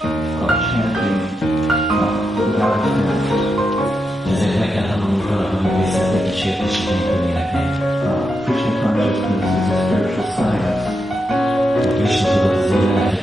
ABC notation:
X:1
M:4/4
L:1/8
Q:"Swing" 1/4=128
K:Db
V:1 name="Grand piano"
[ebe']2 [ff']2 [=ge'=g']2 z [ff'] | [ec'e']2 [Bb] [cc'] [Bb] [Aa] [Bb] [cc'] | [dad']6 z2 | [K:F#] f c d f f ^B c f |
e c d e b c d e | f c d f f d e f | f c d f c F G f |]
V:2 name="Grand piano" clef=bass
[E,,E,]2 [B,,,B,,]2 [B,D=G]2 [E,,E,]2 | [A,,,A,,]2 [B,CG]2 [D,,D,A,DF]2 [A,,,A,,A,CG]2 | [D,F]2 [G,,,G,,]2 [F,,,F,,]2 [A,,,A,,]2 | [K:F#] [F,,,F,,]2 [A,C]2 [G,,,G,,]2 [G,^B,]2 |
C,2 [B,,D]2 [A,,C]2 [G,,B,]2 | [F,,,F,,]2 [A,C]2 [B,,,B,,]2 [G,D]2 | [A,,C]2 [B,,D]2 [A,,C]2 [G,,B,]2 |]